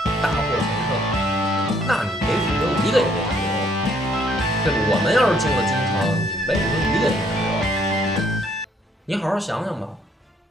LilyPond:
<<
  \new Staff \with { instrumentName = "Lead electric guitar" } { \time 4/4 \key a \minor \tempo 4 = 111 e''4 d''4 e''4 d''16 e''8.~ | e''8 e''4 r2 e''16 g''16 | a''4. g''8 a''8 g''8 a''4~ | a''4 r8 d'''8 c'''16 a''16 c'''16 a''16 g''8 a''8 | }
  \new Staff \with { instrumentName = "Distorted electric guitar" } { \clef bass \time 4/4 \key a \minor <a, e a>8 <d a d'>8 <a, e a>4 <g d' g'>4 <a, e>8 r8 | <a, e a>8 <d a d'>8 <a, e a>4 <g d' g'>4 <c g c'>4 | <a, e a>8 <d a d'>8 <a, e a>4 <g d' g'>4 <a, e>8 r8 | <a, e a>8 <d a d'>8 <a, e a>4 <g d' g'>4 <a, e>8 r8 | }
  \new Staff \with { instrumentName = "Fingered electric bass" } { \clef bass \time 4/4 \key a \minor a,,8 d,8 a,,4 g,4 a,,8 r8 | a,,8 d,8 a,,4 g,4 c,4 | a,,8 d,8 a,,4 g,4 a,,8 r8 | a,,8 d,8 a,,4 g,4 a,,8 r8 | }
  \new DrumStaff \with { instrumentName = "Drums" } \drummode { \time 4/4 <hho bd>8 bd8 <hho sn>4 <hho bd>8 sn16 sn16 <hho sn>4 | <hho bd>8 bd8 <hho sn>4 <hho bd>8 sn8 <hho sn>4 | <hho bd>8 bd8 <hho sn>4 <hho bd>8 sn16 sn16 <hho sn>4 | <hho bd>8 bd8 <hho sn>4 <hho bd>8 sn16 sn16 <hho sn>4 | }
>>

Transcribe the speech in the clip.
大获全胜，那你北府兵一个也别想留，嗯，对吧？我们要是进了京城，你们北府兵一个也别想留。你好好想想吧，